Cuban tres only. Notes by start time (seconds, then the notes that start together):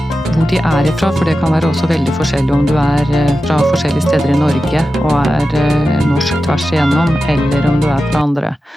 Already playing: A4
0.12 D#5
0.72 C#5
0.87 D#5
1.02 C#5
1.17 C#5
1.62 G#4
1.78 D#5
1.93 F5
2.24 F5
3.28 F5
3.43 D#5
3.60 C#5
3.76 F5
3.91 D#5
4.06 C#5
4.21 F5
4.37 D#5
4.51 D#5
4.67 A4